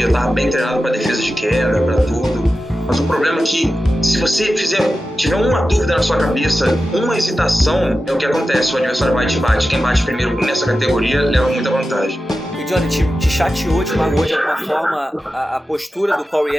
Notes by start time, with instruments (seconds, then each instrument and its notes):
Already playing: slap bass A1, fm electric piano E3 A3 C4 G4, ambient pad C6
0.09 fm electric piano E3 C4 D4 F#4, ambient pad F#4 E5, kick, closed hi-hat
0.58 closed hi-hat
1.04 snare, closed hi-hat
1.50 slap bass A1, fm electric piano E3 C4 D4 A4, closed hi-hat
1.76 slap bass E2
1.98 slap bass D2, kick, closed hi-hat
2.23 slap bass A1, snare, closed hi-hat
2.45 kick, closed hi-hat
2.70 slap bass A1
2.91 slap bass E2, snare, closed hi-hat
3.39 closed hi-hat
3.63 slap bass A1
3.84 fm electric piano E3 A3 C4 G4, ambient pad A4 G5, kick, closed hi-hat
4.33 closed hi-hat
4.79 snare, closed hi-hat
5.25 slap bass A1, fm electric piano E3 A3 C4 A4, closed hi-hat
5.51 slap bass E2
5.72 slap bass D2, kick, closed hi-hat
5.98 slap bass A1, closed hi-hat
6.18 fm electric piano E3 A3 C4 G4, closed hi-hat
6.44 slap bass A1
6.66 slap bass E2, snare, closed hi-hat
7.14 closed hi-hat
7.38 slap bass A1
7.59 fm electric piano E3 C4 D4 F#4, ambient pad F#4 E5 C6, kick, closed hi-hat
8.07 closed hi-hat
8.33 snare
8.54 snare, closed hi-hat
8.99 slap bass A1, fm electric piano E3 C4 D4 A4, closed hi-hat
9.25 slap bass E2
9.48 slap bass D2, kick, closed hi-hat
9.72 slap bass A1, snare, closed hi-hat
9.94 kick, closed hi-hat
10.19 slap bass A1
10.42 snare, closed hi-hat
10.67 slap bass A2
10.87 slap bass A1, fm electric piano E3 C4 D4 F#4, closed hi-hat
11.13 slap bass A1
11.33 fm electric piano E3 A3 C4 G4, ambient pad A4 G5 C6, kick, closed hi-hat, crash
11.83 closed hi-hat
12.29 snare, closed hi-hat
12.54 lead electric guitar D4
12.75 slap bass A1, fm electric piano E3 A3 C4 A4, closed hi-hat
13.01 slap bass E2, kick
13.22 slap bass D2, lead electric guitar C4, kick, closed hi-hat
13.48 slap bass A1, closed hi-hat
13.68 fm electric piano E3 A3 C4 G4, kick, closed hi-hat
13.95 slap bass A1
14.16 slap bass E2, snare, closed hi-hat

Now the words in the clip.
eu estava bem treinado para defesa de queda, para tudo. Mas o problema é que se você fizer, tiver uma dúvida na sua cabeça, uma hesitação, é o que acontece. O adversário vai e te bate. Quem bate primeiro nessa categoria leva muita vantagem. E Johnny, te, te chateou, te magoou de alguma forma a, a, postura do Corey